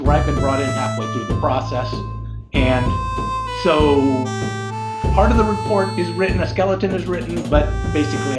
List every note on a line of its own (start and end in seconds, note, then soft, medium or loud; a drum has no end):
0.04 0.32 C2 medium
0.04 0.40 D5 medium
0.04 riq medium
0.04 darbuka dum medium
0.04 frame drum loud
0.36 1.17 A2 medium
0.36 1.00 E5 loud
0.36 riq medium
0.36 frame drum medium
0.36 darbuka dum medium
0.67 riq medium
0.67 darbuka tek medium
0.67 frame drum medium
0.83 darbuka ka soft
0.99 1.34 D5 medium
0.99 riq soft
1.15 riq soft
1.15 darbuka ka soft
1.30 2.37 A1 medium
1.30 1.62 C5 medium
1.30 riq medium
1.30 darbuka dum medium
1.30 frame drum medium
1.46 riq soft
1.62 2.21 C5 medium
1.62 riq soft
1.93 riq soft
1.93 darbuka tek medium
1.93 frame drum medium
2.54 2.82 A1 loud
2.54 2.88 B4 medium
2.54 riq medium
2.54 frame drum medium
2.54 darbuka dum medium
2.86 3.66 A1 medium
2.86 3.50 C5 loud
2.86 riq medium
2.86 frame drum medium
2.86 darbuka dum medium
3.16 riq soft
3.16 darbuka tek medium
3.16 frame drum medium
3.34 darbuka ka soft
3.48 3.98 B4 medium
3.48 riq soft
3.64 riq soft
3.64 darbuka ka soft
3.79 4.86 A2 medium
3.79 riq medium
3.79 frame drum medium
3.79 darbuka dum medium
3.96 4.25 A4 medium
3.96 riq soft
4.11 riq soft
4.25 4.73 G4 medium
4.42 riq soft
4.42 darbuka tek medium
4.42 frame drum medium
4.71 6.90 A4 medium
5.04 5.31 C2 medium
5.04 riq medium
5.04 frame drum medium
5.04 darbuka dum medium
5.34 6.15 A2 loud
5.34 riq medium
5.34 frame drum medium
5.34 darbuka dum medium
5.65 riq soft
5.65 darbuka tek medium
5.65 frame drum medium
5.81 riq soft
5.97 riq soft
5.97 darbuka ka soft
6.13 riq soft
6.13 darbuka ka soft
6.28 7.36 A1 medium
6.28 riq medium
6.28 frame drum medium
6.28 darbuka dum medium
6.43 riq soft
6.43 darbuka ka soft
6.59 riq soft
6.59 darbuka ka soft
6.90 riq soft
6.90 darbuka tek medium
6.90 frame drum medium
6.98 riq medium
7.06 riq medium
7.06 darbuka ka medium
7.13 riq medium
7.21 riq medium
7.21 darbuka tek medium
7.29 riq medium
7.36 riq medium
7.36 darbuka ka medium
7.45 riq medium
7.52 7.80 A1 medium
7.52 8.36 G4 medium
7.52 frame drum medium
7.52 darbuka dum medium
7.84 8.36 A2 medium
7.84 frame drum medium
7.84 darbuka dum medium
8.15 darbuka tek medium
8.15 frame drum medium